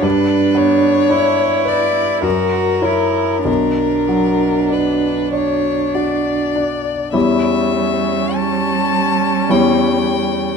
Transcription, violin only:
0.03 0.58 B4 soft
0.57 1.70 C#5 medium
1.68 2.24 D5 soft
2.24 3.45 A#4 soft
3.49 4.74 A#4 soft
4.73 5.34 B4 soft
5.34 5.96 C#5 soft
5.95 7.14 D5 soft
7.15 8.37 E5 soft
8.35 9.52 A5 medium
9.50 10.57 G5 soft

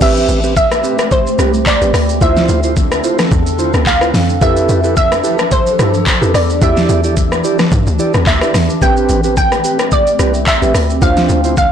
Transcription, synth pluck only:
0.02 0.56 E5 loud
0.57 1.13 E5 loud
1.12 1.68 C5 loud
1.67 2.23 D5 medium
2.22 3.28 E5 loud
3.87 4.44 F5 loud
4.42 4.96 E5 loud
4.97 5.48 E5 loud
5.52 6.37 C5 loud
6.35 6.60 D5 medium
6.62 7.68 E5 medium
8.27 8.84 E5 loud
8.82 9.36 G5 loud
9.37 9.88 G5 loud
9.93 10.49 D5 loud
10.48 10.99 E5 loud
11.02 11.57 F5 loud
11.58 11.71 F5 loud

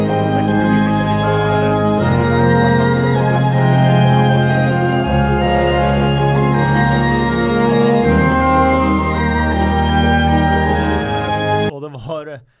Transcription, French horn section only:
0.09 0.48 G3 medium
0.47 2.00 G#3 loud
2.02 3.17 A#3 loud
3.16 3.51 G#3 medium
3.52 4.48 G#3 loud
4.50 4.68 D#3 medium
4.68 5.04 F3 loud
5.05 6.14 F3 loud
6.18 6.36 G#3 loud
6.35 6.54 C4 loud
6.55 8.05 A#3 loud
8.04 8.98 C4 loud
9.15 9.52 A#3 loud
9.51 10.64 G3 loud
10.65 11.70 G#3 loud

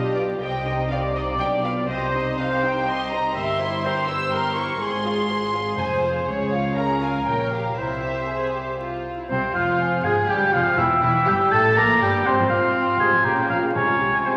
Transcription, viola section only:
0.00 0.41 G4 soft
0.42 0.91 D#5 medium
0.91 1.89 D5 medium
1.89 2.37 C5 medium
2.38 2.86 C5 medium
2.87 3.35 D#5 medium
3.36 3.83 E5 medium
3.84 4.33 C5 medium
4.34 4.82 A#4 medium
4.82 5.29 G#4 medium
5.30 5.78 G#4 medium
5.79 6.27 C5 medium
6.28 6.77 C#5 medium
6.77 7.78 A#4 medium
7.77 9.05 C5 soft
9.30 9.53 C3 medium
9.55 10.03 F3 medium
10.04 10.29 G#3 medium
10.30 10.54 G3 medium
10.54 10.79 F3 medium
10.79 11.02 E3 medium
11.03 11.28 E3 medium
11.29 11.53 G3 medium
11.53 11.77 A3 medium
11.78 12.02 A#3 medium
12.02 12.27 G3 medium
12.27 12.32 C3 medium
12.39 12.44 F3 soft
12.52 12.57 C3 soft
12.64 12.69 C3 medium
13.01 13.06 C3 medium
13.14 13.19 F3 soft
13.26 13.31 C#3 soft
13.39 13.43 C#3 medium
13.51 13.55 F3 soft
13.63 13.68 C#3 soft
13.75 13.80 C3 medium
13.88 13.93 F3 soft
14.01 14.06 C3 soft
14.14 14.19 C3 soft
14.27 14.35 C3 soft

